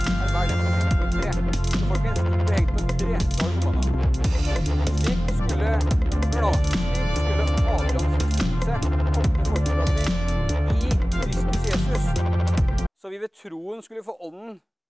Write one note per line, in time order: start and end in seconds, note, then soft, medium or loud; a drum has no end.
0.00 4.20 F3 medium
0.00 4.20 A3 medium
0.00 1.09 F4 loud
0.00 0.88 G4 medium
0.00 1.09 C5 loud
0.00 1.09 F5 loud
0.00 closed hi-hat medium
0.04 snare loud
0.04 closed hi-hat medium
0.08 0.48 G1 loud
0.08 closed hi-hat medium
0.28 closed hi-hat medium
0.49 0.89 F2 loud
0.49 closed hi-hat medium
0.81 closed hi-hat soft
0.91 1.31 F1 loud
0.91 4.21 F4 medium
0.91 kick loud
0.91 closed hi-hat medium
1.02 cross-stick medium
1.12 1.20 F4 loud
1.12 1.20 C5 medium
1.12 1.20 F5 loud
1.12 closed hi-hat medium
1.22 cross-stick medium
1.22 closed hi-hat medium
1.33 1.52 F1 medium
1.33 closed hi-hat medium
1.53 1.73 F1 loud
1.53 open hi-hat loud
1.64 closed hi-hat soft
1.67 closed hi-hat medium
1.71 2.14 G1 medium
1.71 snare loud
1.71 closed hi-hat medium
1.95 cross-stick medium
1.95 closed hi-hat medium
2.06 2.11 F4 medium
2.06 2.11 C5 medium
2.06 2.11 F5 medium
2.16 2.56 F2 loud
2.16 closed hi-hat medium
2.48 closed hi-hat soft
2.58 2.77 F1 loud
2.58 kick loud
2.58 closed hi-hat medium
2.68 cross-stick medium
2.78 2.98 F1 loud
2.78 closed hi-hat medium
2.89 cross-stick medium
2.89 closed hi-hat medium
2.99 3.18 F1 loud
2.99 closed hi-hat medium
3.20 3.39 F1 loud
3.20 kick medium
3.20 open hi-hat loud
3.31 closed hi-hat medium
3.34 closed hi-hat medium
3.38 snare loud
3.38 closed hi-hat medium
3.41 3.71 F2 loud
3.41 closed hi-hat medium
3.62 closed hi-hat medium
3.73 3.92 C2 medium
3.83 closed hi-hat medium
3.93 4.23 C2 loud
4.03 kick medium
4.14 closed hi-hat soft
4.24 4.64 D2 medium
4.24 10.87 D3 medium
4.24 10.87 C4 medium
4.24 10.87 F4 medium
4.24 kick loud
4.24 closed hi-hat medium
4.24 crash medium
4.35 cross-stick medium
4.45 4.54 D4 loud
4.45 4.54 A4 medium
4.45 4.54 D5 loud
4.45 closed hi-hat medium
4.56 cross-stick medium
4.56 closed hi-hat medium
4.66 4.85 D2 medium
4.66 closed hi-hat medium
4.87 5.06 D2 loud
4.87 open hi-hat loud
4.98 closed hi-hat medium
5.01 closed hi-hat medium
5.04 5.48 E1 loud
5.04 snare loud
5.04 closed hi-hat medium
5.08 closed hi-hat medium
5.28 cross-stick medium
5.28 closed hi-hat medium
5.39 5.44 D4 medium
5.39 5.44 A4 medium
5.39 5.44 D5 medium
5.49 5.89 D2 loud
5.49 closed hi-hat medium
5.81 closed hi-hat soft
5.91 6.10 D2 loud
5.91 kick loud
5.91 closed hi-hat medium
6.02 cross-stick medium
6.12 6.31 D2 loud
6.12 7.76 D4 loud
6.12 7.76 A4 loud
6.12 7.76 D5 loud
6.12 closed hi-hat medium
6.23 cross-stick medium
6.23 closed hi-hat medium
6.32 6.52 D2 loud
6.32 closed hi-hat medium
6.53 6.73 D2 loud
6.53 kick medium
6.53 open hi-hat loud
6.64 closed hi-hat medium
6.67 closed hi-hat medium
6.71 7.14 E1 loud
6.71 snare loud
6.71 closed hi-hat medium
6.74 closed hi-hat medium
6.95 closed hi-hat medium
7.16 7.56 D2 loud
7.16 closed hi-hat medium
7.47 closed hi-hat soft
7.58 7.98 D2 medium
7.58 kick loud
7.58 closed hi-hat medium
7.68 cross-stick soft
7.78 7.87 D4 loud
7.78 7.87 A4 medium
7.78 7.87 D5 loud
7.78 closed hi-hat medium
7.89 cross-stick medium
7.89 closed hi-hat medium
7.99 8.18 D2 loud
7.99 closed hi-hat medium
8.20 8.39 D2 loud
8.20 open hi-hat loud
8.31 closed hi-hat medium
8.34 closed hi-hat medium
8.38 8.81 E1 loud
8.38 snare loud
8.38 closed hi-hat medium
8.41 closed hi-hat medium
8.62 cross-stick medium
8.62 closed hi-hat medium
8.73 8.77 D4 medium
8.73 8.77 A4 medium
8.73 8.77 D5 medium
8.83 9.23 D2 loud
8.83 closed hi-hat medium
9.14 closed hi-hat soft
9.24 9.43 D2 loud
9.24 kick loud
9.24 closed hi-hat medium
9.35 cross-stick medium
9.45 9.64 D2 loud
9.45 10.90 D4 loud
9.45 10.90 A4 loud
9.45 10.90 D5 loud
9.45 closed hi-hat medium
9.56 cross-stick medium
9.56 closed hi-hat medium
9.66 9.85 D2 loud
9.66 closed hi-hat medium
9.87 10.06 D2 loud
9.87 kick medium
9.87 open hi-hat medium
9.98 closed hi-hat soft
10.01 closed hi-hat medium
10.04 10.48 F1 loud
10.04 snare loud
10.04 closed hi-hat medium
10.28 closed hi-hat medium
10.49 10.68 D2 loud
10.49 closed hi-hat medium
10.70 10.89 D2 loud
10.70 kick medium
10.81 closed hi-hat soft
10.91 11.31 F1 medium
10.91 12.87 F3 medium
10.91 12.87 A3 medium
10.91 12.87 G4 medium
10.91 kick loud
10.91 closed hi-hat medium
11.02 cross-stick medium
11.12 11.20 F4 loud
11.12 11.20 C5 medium
11.12 11.20 F5 loud
11.12 closed hi-hat medium
11.22 cross-stick medium
11.22 closed hi-hat medium
11.33 11.52 F1 loud
11.33 closed hi-hat medium
11.53 11.73 F1 loud
11.53 open hi-hat medium
11.64 closed hi-hat soft
11.67 closed hi-hat medium
11.71 snare loud
11.71 closed hi-hat medium
11.74 12.14 G1 loud
11.74 closed hi-hat medium
11.95 cross-stick medium
11.95 closed hi-hat medium
12.06 12.11 F4 medium
12.06 12.11 C5 medium
12.06 12.11 F5 medium
12.16 12.56 F2 loud
12.16 closed hi-hat medium
12.47 closed hi-hat soft
12.57 12.77 F1 loud
12.57 kick loud
12.57 closed hi-hat medium
12.68 cross-stick medium
12.78 12.87 F1 loud
12.78 12.87 F4 loud
12.78 12.87 C5 loud
12.78 12.87 F5 loud
12.78 closed hi-hat medium